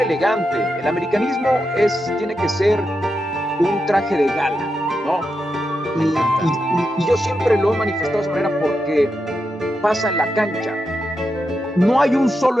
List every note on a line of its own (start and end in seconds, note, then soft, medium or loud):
0.00 0.18 C3 medium
0.00 0.18 C4 soft
0.00 0.18 F4 soft
0.00 0.19 A4 medium
0.00 0.20 C5 medium
0.00 0.20 F5 medium
0.00 0.11 G5 medium
0.11 0.21 G5 medium
0.19 0.69 C4 medium
0.19 0.69 F4 soft
0.19 0.70 A4 medium
0.19 0.35 A4 medium
0.19 0.36 C5 medium
0.19 0.82 F5 medium
0.19 0.35 F5 medium
0.36 0.51 C5 soft
0.36 0.51 F5 medium
0.51 1.12 C3 medium
0.51 0.81 A4 medium
0.51 0.81 C5 medium
0.51 0.82 F5 medium
0.82 1.12 C4 soft
0.82 1.12 F4 soft
0.82 0.98 A4 medium
0.82 1.13 A4 soft
0.82 0.98 C5 medium
0.82 0.96 F5 medium
0.82 1.12 A5 medium
0.97 1.12 C5 soft
0.97 1.13 F5 medium
1.14 1.64 C4 soft
1.14 1.64 F4 soft
1.14 1.43 A4 medium
1.14 1.64 A4 soft
1.14 1.44 C5 medium
1.14 1.45 F5 medium
1.14 1.45 G5 medium
1.43 2.06 C3 medium
1.43 1.60 A4 medium
1.43 1.60 C5 medium
1.43 1.56 E5 medium
1.43 1.60 F5 medium
1.56 2.15 F5 medium
1.61 1.76 C5 soft
1.61 1.76 F5 medium
1.75 2.05 C4 soft
1.75 2.05 F4 soft
1.75 2.06 A4 medium
1.75 2.06 A4 soft
1.75 2.07 C5 medium
1.75 2.08 F5 medium
2.06 2.32 C4 medium
2.06 2.32 F4 soft
2.06 2.32 A4 medium
2.06 2.23 A4 medium
2.06 2.23 C5 medium
2.06 2.22 F5 medium
2.23 2.37 C5 soft
2.23 2.38 F5 medium
2.37 2.99 G2 medium
2.37 2.70 G4 medium
2.37 2.69 A#4 medium
2.37 2.70 D5 medium
2.37 2.69 G5 medium
2.37 2.44 A#5 medium
2.37 2.70 A#5 medium
2.69 3.00 D4 soft
2.69 3.00 G4 soft
2.69 3.01 A#4 medium
2.69 2.86 A#4 medium
2.69 2.86 D5 medium
2.69 2.86 G5 medium
2.69 2.98 A5 medium
2.69 2.85 A#5 medium
2.87 3.02 A#4 soft
2.87 3.02 D5 soft
2.87 3.02 A#5 soft
3.01 3.51 D4 soft
3.01 3.51 G4 soft
3.01 3.33 G4 medium
3.01 3.52 A#4 medium
3.01 3.33 A#4 medium
3.01 3.34 D5 medium
3.01 3.33 G5 medium
3.01 3.15 A#5 loud
3.01 3.34 A#5 medium
3.16 3.60 A5 medium
3.33 3.94 D3 medium
3.33 3.49 A#4 medium
3.33 3.48 D5 medium
3.33 3.49 G5 medium
3.33 3.47 A#5 medium
3.49 3.64 A#4 soft
3.49 3.64 D5 soft
3.49 3.64 A#5 soft
3.63 3.95 D4 soft
3.63 3.95 G4 soft
3.63 3.95 G4 medium
3.63 3.95 A#4 medium
3.63 3.94 A#4 medium
3.63 3.94 D5 medium
3.63 3.97 G5 medium
3.63 3.94 G5 medium
3.63 3.95 A#5 medium
3.95 4.46 D4 medium
3.95 4.46 G4 soft
3.95 4.11 A#4 medium
3.95 4.46 A#4 medium
3.95 4.11 D5 medium
3.95 4.12 F5 medium
3.95 4.11 G5 soft
3.95 4.10 A#5 medium
4.11 4.26 A#4 soft
4.11 4.27 D5 soft
4.11 4.58 G5 medium
4.11 4.27 A#5 soft
4.27 4.88 D3 medium
4.27 4.58 G4 medium
4.27 4.57 A#4 medium
4.27 4.58 D5 medium
4.27 4.57 G5 medium
4.27 4.58 A#5 medium
4.56 4.90 D4 soft
4.56 4.90 G4 soft
4.56 4.74 A#4 medium
4.56 4.90 A#4 soft
4.56 4.74 D5 medium
4.56 4.74 G5 medium
4.56 4.90 A#5 medium
4.56 4.73 A#5 medium
4.74 4.89 A#4 soft
4.74 4.89 D5 soft
4.74 4.89 A#5 medium
4.88 5.40 D4 soft
4.88 5.21 G4 medium
4.88 5.41 G4 soft
4.88 5.21 A#4 medium
4.88 5.41 A#4 medium
4.88 5.21 D5 medium
4.88 5.20 G5 medium
4.88 5.21 A#5 medium
4.88 5.06 C6 medium
5.05 5.20 A#5 medium
5.21 5.82 D3 medium
5.21 5.37 A#4 medium
5.21 5.37 D5 medium
5.21 5.37 G5 medium
5.21 5.37 A#5 medium
5.21 5.87 D6 loud
5.21 5.25 E6 loud
5.38 5.53 A#4 soft
5.38 5.53 D5 soft
5.38 5.53 A#5 medium
5.53 5.83 D4 soft
5.53 5.84 G4 medium
5.53 5.83 G4 soft
5.53 5.84 A#4 medium
5.53 5.84 A#4 soft
5.53 5.84 D5 medium
5.53 5.83 G5 medium
5.53 5.84 A#5 medium
5.84 6.09 D4 medium
5.84 6.09 G4 soft
5.84 6.00 A#4 medium
5.84 6.09 A#4 medium
5.84 5.99 D5 medium
5.84 5.99 G5 medium
5.84 5.99 A#5 medium
6.00 6.16 A#4 soft
6.00 6.15 D5 soft
6.00 6.15 A#5 medium
6.14 6.77 C3 medium
6.14 6.46 E4 medium
6.14 6.46 G4 medium
6.14 6.46 C5 medium
6.14 6.45 E5 medium
6.14 6.47 G5 medium
6.14 6.44 C6 loud
6.45 6.62 E4 medium
6.45 6.78 E4 soft
6.45 6.78 G4 soft
6.45 6.61 C5 medium
6.45 6.78 C5 medium
6.45 6.62 E5 medium
6.45 6.60 G5 medium
6.45 6.78 A5 medium
6.61 6.76 E4 soft
6.61 6.77 C5 soft
6.61 6.77 G5 medium
6.77 7.08 E4 medium
6.77 7.28 E4 soft
6.77 7.09 G4 medium
6.77 7.28 G4 soft
6.77 7.08 C5 medium
6.77 7.29 C5 medium
6.77 7.07 E5 medium
6.77 7.09 G5 medium
6.77 6.92 C6 medium
6.93 7.42 A5 medium
7.08 7.70 G2 medium
7.08 7.25 E4 medium
7.08 7.24 C5 medium
7.08 7.24 E5 medium
7.08 7.23 G5 medium
7.24 7.39 E4 soft
7.24 7.39 C5 soft
7.24 7.40 G5 medium
7.40 7.71 E4 soft
7.40 7.71 E4 medium
7.40 7.71 G4 medium
7.40 7.71 G4 soft
7.40 7.71 C5 medium
7.40 7.70 E5 medium
7.40 7.72 G5 medium
7.40 7.71 G5 medium
7.71 7.87 E4 medium
7.71 7.97 E4 medium
7.71 7.97 G4 soft
7.71 7.87 C5 medium
7.71 7.97 C5 medium
7.71 7.87 E5 medium
7.71 8.06 E5 medium
7.71 7.86 G5 medium
7.87 8.02 E4 soft
7.87 8.03 C5 soft
7.87 8.03 G5 medium
8.03 8.64 D3 medium
8.03 8.32 A4 medium
8.03 8.33 D5 medium
8.03 9.29 D5 medium
8.03 8.34 F5 medium
8.33 8.64 D4 soft
8.33 8.65 F4 soft
8.33 8.49 A4 medium
8.33 8.66 A4 soft
8.33 8.49 D5 medium
8.33 8.48 F5 medium
8.49 8.64 D5 soft
8.49 8.64 F5 soft
8.64 9.15 D4 soft
8.64 9.16 F4 soft
8.64 8.94 A4 medium
8.64 9.16 A4 soft
8.64 8.95 D5 medium
8.64 8.95 F5 medium
8.95 9.58 A2 medium
8.95 9.12 A4 medium
8.95 9.12 D5 medium
8.95 9.11 F5 medium
9.12 9.26 D5 soft
9.12 9.26 F5 medium
9.27 9.58 D4 soft
9.27 9.59 F4 soft
9.27 9.58 A4 medium
9.27 9.60 A4 soft
9.27 9.59 D5 medium
9.27 9.59 F5 medium
9.59 9.85 D4 medium
9.59 9.85 F4 soft
9.59 9.75 A4 medium
9.59 9.86 A4 medium
9.59 9.74 D5 medium
9.59 9.73 F5 medium
9.74 9.90 D5 soft
9.74 9.91 F5 medium
9.91 10.52 A2 medium
9.91 10.21 E4 medium
9.91 10.21 A4 medium
9.91 10.22 C#5 medium
9.91 10.21 E5 medium
9.91 10.21 E5 loud
9.91 10.22 A5 medium
10.22 10.52 C#4 soft
10.22 10.38 E4 medium
10.22 10.52 E4 soft
10.22 10.37 A4 medium
10.22 10.53 A4 medium
10.22 10.38 E5 medium
10.22 10.53 E5 medium
10.22 10.37 A5 medium
10.38 10.54 E4 soft
10.38 10.54 A4 soft
10.38 10.54 A5 medium
10.53 11.04 C#4 soft
10.53 11.04 E4 soft
10.53 10.85 E4 medium
10.53 11.04 A4 soft
10.53 10.86 A4 medium
10.53 10.85 C#5 medium
10.53 10.84 E5 medium
10.53 10.62 E5 medium
10.53 10.86 A5 medium
10.60 10.71 G5 medium
10.70 10.86 E5 medium
10.86 11.46 E2 medium
10.86 11.01 E4 medium
10.86 11.01 A4 medium
10.86 11.01 E5 medium
10.86 11.15 E5 medium
10.86 11.00 A5 medium
11.01 11.16 E4 soft
11.01 11.17 A4 soft
11.01 11.17 A5 soft
11.17 11.47 C#4 soft
11.17 11.47 E4 medium
11.17 11.48 E4 soft
11.17 11.48 A4 medium
11.17 11.48 A4 soft
11.17 11.48 C#5 medium
11.17 11.32 C#5 medium
11.17 11.47 E5 medium
11.17 11.48 A5 medium
11.34 11.50 C5 medium
11.48 11.73 C#4 medium
11.48 11.64 E4 medium
11.48 11.74 E4 soft
11.48 11.64 A4 medium
11.48 11.74 A4 medium
11.48 11.80 C#5 medium
11.48 11.64 E5 soft
11.48 11.63 A5 medium
11.64 11.80 E4 soft
11.64 11.79 A4 soft
11.64 11.79 A5 soft
11.80 12.41 D3 medium
11.80 12.11 A4 medium
11.80 12.46 D5 medium
11.80 12.11 D5 medium
11.80 12.12 F5 medium
12.11 12.42 D4 soft
12.11 12.42 F4 soft
12.11 12.27 A4 medium
12.11 12.43 A4 soft
12.11 12.27 D5 medium
12.11 12.26 F5 medium
12.28 12.42 D5 soft
12.28 12.43 F5 medium
12.43 12.48 D4 soft
12.43 12.48 F4 soft
12.43 12.48 A4 medium
12.43 12.48 A4 soft
12.43 12.48 D5 medium
12.43 12.48 F5 medium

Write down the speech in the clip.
elegante, el americanismo es, tiene que ser un traje de gala, ¿no? Me y, encanta. Y, yo siempre lo he manifestado de esa manera porque pasa en la cancha. No hay un solo